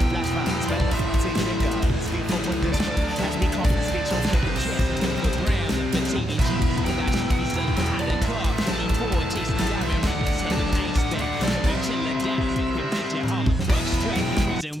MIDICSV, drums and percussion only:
0, 0, Header, 1, 2, 480
1, 0, Start_track
1, 0, Key_signature, 1, "minor"
1, 0, Tempo, 456274
1, 956, Time_signature, 4, 2, 24, 8
1, 15373, End_track
2, 0, Start_track
2, 0, Title_t, "Drums"
2, 5, Note_on_c, 9, 36, 107
2, 12, Note_on_c, 9, 51, 86
2, 110, Note_off_c, 9, 36, 0
2, 118, Note_off_c, 9, 51, 0
2, 249, Note_on_c, 9, 51, 67
2, 354, Note_off_c, 9, 51, 0
2, 483, Note_on_c, 9, 51, 105
2, 492, Note_on_c, 9, 38, 118
2, 588, Note_off_c, 9, 51, 0
2, 597, Note_off_c, 9, 38, 0
2, 719, Note_on_c, 9, 51, 80
2, 824, Note_off_c, 9, 51, 0
2, 840, Note_on_c, 9, 36, 88
2, 946, Note_off_c, 9, 36, 0
2, 960, Note_on_c, 9, 51, 108
2, 962, Note_on_c, 9, 36, 94
2, 1065, Note_off_c, 9, 51, 0
2, 1068, Note_off_c, 9, 36, 0
2, 1196, Note_on_c, 9, 51, 78
2, 1202, Note_on_c, 9, 36, 89
2, 1301, Note_off_c, 9, 51, 0
2, 1307, Note_off_c, 9, 36, 0
2, 1336, Note_on_c, 9, 38, 30
2, 1441, Note_off_c, 9, 38, 0
2, 1446, Note_on_c, 9, 51, 109
2, 1455, Note_on_c, 9, 38, 107
2, 1551, Note_off_c, 9, 51, 0
2, 1560, Note_off_c, 9, 38, 0
2, 1686, Note_on_c, 9, 36, 83
2, 1686, Note_on_c, 9, 51, 80
2, 1791, Note_off_c, 9, 36, 0
2, 1791, Note_off_c, 9, 51, 0
2, 1917, Note_on_c, 9, 51, 99
2, 1925, Note_on_c, 9, 36, 109
2, 2022, Note_off_c, 9, 51, 0
2, 2030, Note_off_c, 9, 36, 0
2, 2166, Note_on_c, 9, 51, 67
2, 2271, Note_off_c, 9, 51, 0
2, 2404, Note_on_c, 9, 51, 113
2, 2414, Note_on_c, 9, 38, 116
2, 2510, Note_off_c, 9, 51, 0
2, 2519, Note_off_c, 9, 38, 0
2, 2650, Note_on_c, 9, 51, 73
2, 2756, Note_off_c, 9, 51, 0
2, 2762, Note_on_c, 9, 36, 86
2, 2868, Note_off_c, 9, 36, 0
2, 2883, Note_on_c, 9, 36, 94
2, 2883, Note_on_c, 9, 51, 108
2, 2988, Note_off_c, 9, 36, 0
2, 2988, Note_off_c, 9, 51, 0
2, 3124, Note_on_c, 9, 36, 84
2, 3125, Note_on_c, 9, 51, 77
2, 3229, Note_off_c, 9, 36, 0
2, 3230, Note_off_c, 9, 51, 0
2, 3252, Note_on_c, 9, 38, 34
2, 3350, Note_on_c, 9, 51, 93
2, 3358, Note_off_c, 9, 38, 0
2, 3359, Note_on_c, 9, 38, 106
2, 3455, Note_off_c, 9, 51, 0
2, 3464, Note_off_c, 9, 38, 0
2, 3596, Note_on_c, 9, 51, 77
2, 3599, Note_on_c, 9, 36, 96
2, 3701, Note_off_c, 9, 51, 0
2, 3704, Note_off_c, 9, 36, 0
2, 3833, Note_on_c, 9, 51, 100
2, 3837, Note_on_c, 9, 36, 114
2, 3938, Note_off_c, 9, 51, 0
2, 3942, Note_off_c, 9, 36, 0
2, 4082, Note_on_c, 9, 51, 64
2, 4187, Note_off_c, 9, 51, 0
2, 4317, Note_on_c, 9, 51, 103
2, 4326, Note_on_c, 9, 38, 115
2, 4422, Note_off_c, 9, 51, 0
2, 4431, Note_off_c, 9, 38, 0
2, 4558, Note_on_c, 9, 36, 115
2, 4558, Note_on_c, 9, 51, 71
2, 4663, Note_off_c, 9, 36, 0
2, 4663, Note_off_c, 9, 51, 0
2, 4794, Note_on_c, 9, 51, 102
2, 4900, Note_off_c, 9, 51, 0
2, 5040, Note_on_c, 9, 36, 85
2, 5042, Note_on_c, 9, 51, 79
2, 5145, Note_off_c, 9, 36, 0
2, 5148, Note_off_c, 9, 51, 0
2, 5273, Note_on_c, 9, 51, 99
2, 5282, Note_on_c, 9, 38, 114
2, 5378, Note_off_c, 9, 51, 0
2, 5387, Note_off_c, 9, 38, 0
2, 5513, Note_on_c, 9, 51, 90
2, 5518, Note_on_c, 9, 36, 91
2, 5618, Note_off_c, 9, 51, 0
2, 5623, Note_off_c, 9, 36, 0
2, 5748, Note_on_c, 9, 51, 98
2, 5759, Note_on_c, 9, 36, 109
2, 5853, Note_off_c, 9, 51, 0
2, 5864, Note_off_c, 9, 36, 0
2, 5999, Note_on_c, 9, 51, 74
2, 6105, Note_off_c, 9, 51, 0
2, 6233, Note_on_c, 9, 51, 122
2, 6242, Note_on_c, 9, 38, 114
2, 6338, Note_off_c, 9, 51, 0
2, 6347, Note_off_c, 9, 38, 0
2, 6478, Note_on_c, 9, 48, 64
2, 6584, Note_off_c, 9, 48, 0
2, 6613, Note_on_c, 9, 38, 87
2, 6718, Note_off_c, 9, 38, 0
2, 6723, Note_on_c, 9, 36, 122
2, 6726, Note_on_c, 9, 49, 99
2, 6828, Note_off_c, 9, 36, 0
2, 6831, Note_off_c, 9, 49, 0
2, 6962, Note_on_c, 9, 36, 92
2, 6962, Note_on_c, 9, 51, 79
2, 7067, Note_off_c, 9, 36, 0
2, 7067, Note_off_c, 9, 51, 0
2, 7103, Note_on_c, 9, 38, 34
2, 7208, Note_off_c, 9, 38, 0
2, 7218, Note_on_c, 9, 51, 90
2, 7227, Note_on_c, 9, 38, 101
2, 7323, Note_off_c, 9, 51, 0
2, 7332, Note_off_c, 9, 38, 0
2, 7444, Note_on_c, 9, 36, 93
2, 7447, Note_on_c, 9, 51, 76
2, 7549, Note_off_c, 9, 36, 0
2, 7552, Note_off_c, 9, 51, 0
2, 7683, Note_on_c, 9, 36, 111
2, 7684, Note_on_c, 9, 51, 91
2, 7789, Note_off_c, 9, 36, 0
2, 7789, Note_off_c, 9, 51, 0
2, 7930, Note_on_c, 9, 51, 64
2, 8035, Note_off_c, 9, 51, 0
2, 8057, Note_on_c, 9, 38, 32
2, 8163, Note_off_c, 9, 38, 0
2, 8169, Note_on_c, 9, 51, 111
2, 8179, Note_on_c, 9, 38, 119
2, 8275, Note_off_c, 9, 51, 0
2, 8284, Note_off_c, 9, 38, 0
2, 8405, Note_on_c, 9, 51, 72
2, 8510, Note_off_c, 9, 51, 0
2, 8522, Note_on_c, 9, 36, 91
2, 8628, Note_off_c, 9, 36, 0
2, 8644, Note_on_c, 9, 36, 103
2, 8645, Note_on_c, 9, 51, 100
2, 8749, Note_off_c, 9, 36, 0
2, 8751, Note_off_c, 9, 51, 0
2, 8883, Note_on_c, 9, 36, 91
2, 8883, Note_on_c, 9, 51, 83
2, 8988, Note_off_c, 9, 36, 0
2, 8988, Note_off_c, 9, 51, 0
2, 9010, Note_on_c, 9, 38, 34
2, 9115, Note_on_c, 9, 51, 101
2, 9116, Note_off_c, 9, 38, 0
2, 9125, Note_on_c, 9, 38, 105
2, 9221, Note_off_c, 9, 51, 0
2, 9230, Note_off_c, 9, 38, 0
2, 9354, Note_on_c, 9, 51, 79
2, 9362, Note_on_c, 9, 36, 93
2, 9459, Note_off_c, 9, 51, 0
2, 9467, Note_off_c, 9, 36, 0
2, 9594, Note_on_c, 9, 51, 90
2, 9601, Note_on_c, 9, 36, 97
2, 9699, Note_off_c, 9, 51, 0
2, 9707, Note_off_c, 9, 36, 0
2, 9841, Note_on_c, 9, 51, 75
2, 9946, Note_off_c, 9, 51, 0
2, 10083, Note_on_c, 9, 51, 116
2, 10093, Note_on_c, 9, 38, 121
2, 10189, Note_off_c, 9, 51, 0
2, 10198, Note_off_c, 9, 38, 0
2, 10323, Note_on_c, 9, 51, 83
2, 10428, Note_off_c, 9, 51, 0
2, 10441, Note_on_c, 9, 36, 91
2, 10546, Note_off_c, 9, 36, 0
2, 10557, Note_on_c, 9, 51, 96
2, 10561, Note_on_c, 9, 36, 102
2, 10662, Note_off_c, 9, 51, 0
2, 10666, Note_off_c, 9, 36, 0
2, 10799, Note_on_c, 9, 51, 78
2, 10803, Note_on_c, 9, 36, 93
2, 10904, Note_off_c, 9, 51, 0
2, 10908, Note_off_c, 9, 36, 0
2, 10933, Note_on_c, 9, 38, 37
2, 11038, Note_off_c, 9, 38, 0
2, 11045, Note_on_c, 9, 51, 98
2, 11054, Note_on_c, 9, 38, 116
2, 11150, Note_off_c, 9, 51, 0
2, 11160, Note_off_c, 9, 38, 0
2, 11283, Note_on_c, 9, 51, 84
2, 11284, Note_on_c, 9, 36, 85
2, 11388, Note_off_c, 9, 51, 0
2, 11389, Note_off_c, 9, 36, 0
2, 11525, Note_on_c, 9, 36, 109
2, 11528, Note_on_c, 9, 51, 99
2, 11630, Note_off_c, 9, 36, 0
2, 11634, Note_off_c, 9, 51, 0
2, 11770, Note_on_c, 9, 51, 66
2, 11875, Note_off_c, 9, 51, 0
2, 11902, Note_on_c, 9, 38, 34
2, 12003, Note_on_c, 9, 51, 100
2, 12007, Note_off_c, 9, 38, 0
2, 12012, Note_on_c, 9, 38, 127
2, 12108, Note_off_c, 9, 51, 0
2, 12117, Note_off_c, 9, 38, 0
2, 12245, Note_on_c, 9, 36, 111
2, 12250, Note_on_c, 9, 49, 91
2, 12351, Note_off_c, 9, 36, 0
2, 12355, Note_off_c, 9, 49, 0
2, 13922, Note_on_c, 9, 48, 67
2, 14027, Note_off_c, 9, 48, 0
2, 14164, Note_on_c, 9, 36, 93
2, 14269, Note_off_c, 9, 36, 0
2, 14299, Note_on_c, 9, 38, 90
2, 14405, Note_off_c, 9, 38, 0
2, 14408, Note_on_c, 9, 36, 126
2, 14411, Note_on_c, 9, 57, 127
2, 14513, Note_off_c, 9, 36, 0
2, 14516, Note_off_c, 9, 57, 0
2, 14650, Note_on_c, 9, 36, 84
2, 14662, Note_on_c, 9, 51, 82
2, 14755, Note_off_c, 9, 36, 0
2, 14767, Note_off_c, 9, 51, 0
2, 14890, Note_on_c, 9, 51, 96
2, 14899, Note_on_c, 9, 38, 102
2, 14995, Note_off_c, 9, 51, 0
2, 15005, Note_off_c, 9, 38, 0
2, 15126, Note_on_c, 9, 36, 91
2, 15130, Note_on_c, 9, 51, 87
2, 15232, Note_off_c, 9, 36, 0
2, 15235, Note_off_c, 9, 51, 0
2, 15373, End_track
0, 0, End_of_file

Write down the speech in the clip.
flash vines, Belafonte Jigger. Let's skate forward this birth as we confiscate your figures. Casanova Brown, levitating Jiki and Ashiki's the Lahada car. 54, chasing diamond runners headed ice icebound. The big chiller diamond convention, Harlem Buck strut. Breezing